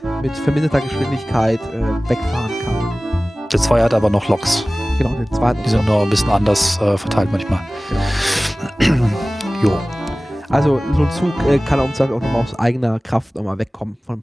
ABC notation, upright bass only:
X:1
M:2/4
L:1/8
Q:1/4=138
K:none
V:1 name="Upright bass" clef=bass
A,,,2 E,, z | G,,,2 D,, z | A,,,2 E,, z | _B,,,2 F,, z |
A,,,2 E,, z | A,,, E,, ^C,, A,,, | A,,,2 E,, z | _B,,,2 F,, z |
A,,,2 E,, z | G,,,2 G,,, z | A,,,2 E,, z | _B,,,2 E,, z |
A,,,2 E,, z | A,,,2 E,, z | A,,, z3 |]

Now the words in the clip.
mit verminderter Geschwindigkeit äh, wegfahren kann. Der 2 hat aber noch Loks. Genau, der 2 Die sind nur ein bisschen anders äh, verteilt manchmal. Genau. jo. Also so ein Zug äh, kann auch nochmal aus eigener Kraft nochmal wegkommen von dem